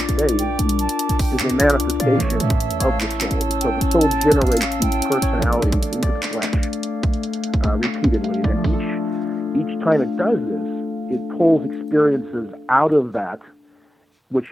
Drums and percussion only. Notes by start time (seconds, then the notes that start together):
0.09 closed hi-hat
0.19 closed hi-hat
0.29 closed hi-hat
0.39 closed hi-hat
0.59 closed hi-hat
0.69 closed hi-hat
0.79 closed hi-hat
0.89 closed hi-hat
0.99 closed hi-hat
1.09 closed hi-hat
1.19 kick, open hi-hat
1.39 clap, closed hi-hat
1.50 closed hi-hat
1.60 closed hi-hat
1.70 closed hi-hat
1.80 closed hi-hat
1.90 closed hi-hat
2.00 closed hi-hat
2.20 closed hi-hat
2.30 closed hi-hat
2.40 closed hi-hat
2.50 kick, closed hi-hat
2.60 closed hi-hat
2.71 closed hi-hat
2.80 closed hi-hat
3.00 clap, closed hi-hat
3.11 closed hi-hat
3.21 clap, closed hi-hat
3.31 closed hi-hat
3.41 closed hi-hat
3.51 closed hi-hat
3.61 closed hi-hat
3.81 closed hi-hat
3.91 closed hi-hat
4.01 closed hi-hat
4.11 closed hi-hat
4.21 closed hi-hat
4.32 closed hi-hat
4.42 kick, closed hi-hat, open hi-hat
4.47 closed hi-hat
4.52 closed hi-hat
4.57 closed hi-hat
4.62 clap, closed hi-hat
4.72 closed hi-hat
4.82 closed hi-hat
4.92 closed hi-hat
5.02 closed hi-hat
5.12 closed hi-hat
5.22 closed hi-hat
5.42 kick, closed hi-hat
5.53 closed hi-hat
5.62 kick, closed hi-hat
5.72 kick, closed hi-hat
5.83 closed hi-hat
5.93 closed hi-hat
6.03 kick, closed hi-hat
6.23 clap, closed hi-hat
6.33 closed hi-hat
6.43 clap, closed hi-hat
6.53 kick, closed hi-hat
6.63 closed hi-hat
6.73 closed hi-hat
6.83 closed hi-hat
7.03 kick, closed hi-hat
7.14 closed hi-hat
7.23 closed hi-hat
7.33 closed hi-hat
7.44 closed hi-hat
7.54 kick, closed hi-hat
7.64 kick, closed hi-hat
7.84 clap, closed hi-hat
7.94 closed hi-hat
8.04 kick, closed hi-hat
8.14 closed hi-hat
8.24 closed hi-hat
8.34 closed hi-hat
8.44 kick, closed hi-hat
8.64 kick, open hi-hat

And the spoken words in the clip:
today is the is a manifestation of the soul. So the soul generates these personalities into the flesh uh, repeatedly, and then each each time it does this, it pulls experiences out of that, which